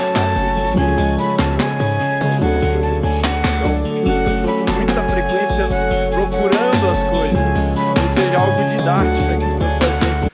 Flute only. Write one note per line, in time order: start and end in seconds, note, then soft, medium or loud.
0.00 0.73 A5 medium
0.77 1.16 G#5 medium
1.18 1.38 B5 medium
1.39 1.58 A5 medium
1.60 2.38 G#5 medium
2.42 2.80 F#5 loud
2.83 3.02 A5 medium
3.03 3.23 G#5 medium
3.24 3.76 F#5 medium
4.06 4.45 F#5 loud
4.47 4.67 B5 medium
4.68 4.87 A5 medium
4.88 5.66 G#5 medium
5.70 6.09 F#5 loud
6.12 6.31 G#5 medium
6.32 6.52 F#5 medium
6.53 7.31 A5 medium
7.35 7.73 G#5 medium
7.76 7.95 B5 medium
7.96 8.16 A5 medium
8.17 8.95 G#5 loud
8.99 9.38 F#5 loud
9.40 9.60 A5 medium
9.61 9.80 G#5 medium
9.81 10.29 F#5 medium